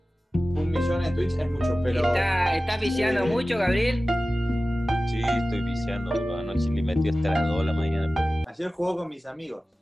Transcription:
0.34 fingered electric bass F1, felt piano F3
0.76 felt piano C4, grand piano C5
0.97 fingered electric bass F1
1.17 felt piano A4
1.59 fingered electric bass F1, felt piano C4, grand piano D#5
2.02 felt piano A4, grand piano F5
2.46 grand piano G5
2.85 felt piano C4
3.26 felt piano F3
3.67 fingered electric bass A#1, felt piano A#3
4.08 felt piano F4, grand piano F5
4.28 fingered electric bass A#1
4.49 felt piano A#3
4.89 fingered electric bass A#1, felt piano F4, grand piano G5
5.24 grand piano G5
5.28 grand piano F5
5.32 felt piano A#3
6.11 felt piano F4, grand piano D5
6.54 fingered electric bass D2, felt piano A#3
6.96 fingered electric bass D#2, felt piano D#3
7.29 grand piano G5
7.35 felt piano A#3, grand piano F5
7.57 fingered electric bass D#2
7.78 felt piano G4
8.16 fingered electric bass D#2, felt piano A#4, grand piano G5

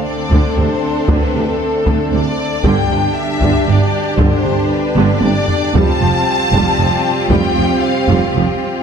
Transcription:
Already playing: trombone section D3 A3, viola section C4, french horn section C4 D4, violin section D4 A4
0.05 violin section D5
0.30 double bass section D2, tuba D2, cello section D2, viola section D3, taiko
0.57 double bass section D2, cello section D2, tuba D2, viola section C3, violin section C5
1.08 double bass section D2, cello section D2, tuba D2, viola section D3, violin section B4, taiko
1.34 double bass section D2, cello section D2, tuba D2, viola section C3
1.60 violin section A4
1.86 double bass section D2, tuba D2, cello section D2, viola section D3, taiko
2.12 double bass section D2, cello section D2, tuba D2, viola section C3, violin section D5
2.63 double bass section G1, tuba G1, cello section G2, french horn section B2 D4, viola section D3 D4, trombone section D3 G3, violin section D4 G4 G5, taiko
2.90 double bass section G1, tuba G1, cello section G2, viola section C3
3.17 violin section E5
3.41 double bass section G1, tuba G1, cello section G2, viola section D3, taiko
3.67 double bass section G1, tuba G1, cello section G2, viola section C3, violin section D5
4.18 double bass section G1, tuba G1, cello section G2, viola section D3, violin section C5, taiko
4.45 double bass section G1, tuba G1, cello section G2, viola section C3
4.69 violin section B4
4.96 double bass section G1, tuba G1, cello section G2, viola section D3, taiko high
5.21 double bass section G1, tuba G1, cello section G2, viola section C3, violin section D5, taiko high
5.48 taiko low
5.74 double bass section F1, tuba F1, cello section F2, trombone section C3 G3, viola section G3 C4, french horn section C4 F4, violin section F4 G4 A5, taiko
6.00 double bass section F1, tuba F1, cello section F2, viola section F3
6.52 tuba F1, double bass section F1, cello section F2, viola section G3, taiko
6.78 tuba F1, double bass section F1, cello section F2, viola section F3
7.30 tuba F1, double bass section F1, cello section F2, viola section G3, violin section G5, taiko
7.56 tuba F1, double bass section F1, cello section F2, viola section F3
7.82 violin section F5
8.08 double bass section F1, tuba F1, cello section F2, viola section G3, taiko
8.34 double bass section F1, tuba F1, cello section F2, viola section F3

